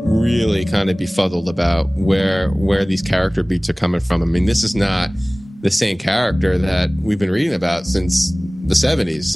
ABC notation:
X:1
M:4/4
L:1/16
Q:"Swing 16ths" 1/4=77
K:Edor
V:1 name="Tine electric piano"
[Dd]6 z8 z2 | z16 | z16 |]
V:2 name="Tine electric piano" clef=bass
[E,F,^G,c]8- [E,F,G,c]2 [D,F,G,C]2 z4 | z6 [C,^G,B,]2 z8 | [E,F,=C]6 z2 [E,F,C]2 z6 |]
V:3 name="Fingered electric bass" clef=bass
E,,2 E,,2 z4 C,,2 E,, z D,,2 z ^G,,, | A,,,3 z B,,,2 C,, z A,,,2 B,,, z4 z | D,,2 D,,2 z4 =C,,2 E,, z D,,2 z F,,, |]